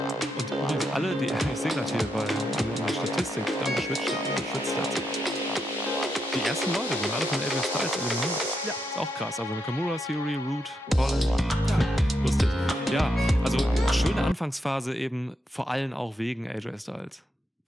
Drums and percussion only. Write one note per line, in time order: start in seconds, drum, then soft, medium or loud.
0.10 closed hi-hat medium
0.22 snare medium
0.22 closed hi-hat medium
0.40 closed hi-hat medium
0.69 closed hi-hat soft
0.81 snare medium
0.81 closed hi-hat medium
1.28 closed hi-hat soft
1.41 kick loud
1.41 snare medium
1.41 closed hi-hat medium
1.71 snare medium
1.71 tambourine medium
1.88 closed hi-hat soft
2.00 kick loud
2.00 snare medium
2.00 closed hi-hat medium
2.18 closed hi-hat soft
2.20 closed hi-hat soft
2.26 closed hi-hat soft
2.30 snare medium
2.30 closed hi-hat soft
2.36 closed hi-hat soft
2.40 closed hi-hat soft
2.53 closed hi-hat medium
2.59 kick medium
2.59 snare medium
2.59 closed hi-hat medium
2.76 closed hi-hat medium
2.89 snare medium
2.89 tambourine medium
3.06 closed hi-hat soft
3.19 kick loud
3.19 snare medium
3.19 closed hi-hat medium
3.48 snare medium
3.66 closed hi-hat soft
3.78 kick loud
3.78 snare medium
3.95 closed hi-hat medium
4.08 snare medium
4.08 tambourine medium
4.25 closed hi-hat soft
4.38 kick loud
4.38 snare medium
4.38 closed hi-hat medium
4.55 closed hi-hat soft
4.84 closed hi-hat soft
4.96 kick medium
4.96 snare medium
4.96 closed hi-hat medium
5.14 closed hi-hat medium
5.27 snare medium
5.27 tambourine medium
5.35 closed hi-hat soft
5.56 kick loud
5.56 snare medium
5.56 closed hi-hat medium
6.04 snare medium
6.04 closed hi-hat soft
6.16 kick loud
6.16 snare loud
6.16 closed hi-hat medium
6.34 snare medium
6.46 snare medium
6.46 tambourine medium
6.63 snare medium
6.63 closed hi-hat soft
6.75 kick medium
6.75 snare medium
6.75 closed hi-hat medium
6.93 snare medium
6.93 closed hi-hat soft
7.04 snare loud
7.22 snare medium
7.22 closed hi-hat medium
7.34 kick loud
7.34 snare loud
7.34 closed hi-hat medium
7.51 snare medium
7.64 snare medium
7.64 tambourine medium
7.81 snare medium
7.81 closed hi-hat soft
7.94 kick loud
7.94 snare loud
7.94 closed hi-hat medium
8.11 snare medium
8.23 snare loud
8.41 snare medium
8.41 closed hi-hat soft
10.91 kick loud
10.91 closed hi-hat medium
10.91 crash loud
11.09 closed hi-hat medium
11.21 tambourine medium
11.38 closed hi-hat soft
11.51 clap loud
11.51 closed hi-hat medium
11.68 closed hi-hat medium
11.81 snare soft
11.98 kick loud
11.98 snare soft
11.98 closed hi-hat soft
12.10 closed hi-hat medium
12.27 closed hi-hat medium
12.40 kick loud
12.40 tambourine medium
12.70 clap loud
12.70 closed hi-hat medium
12.87 snare medium
12.87 closed hi-hat medium
13.29 kick loud
13.29 closed hi-hat medium
13.46 closed hi-hat medium
13.59 tambourine medium
13.76 closed hi-hat soft
13.89 clap loud
13.89 closed hi-hat medium
14.06 closed hi-hat medium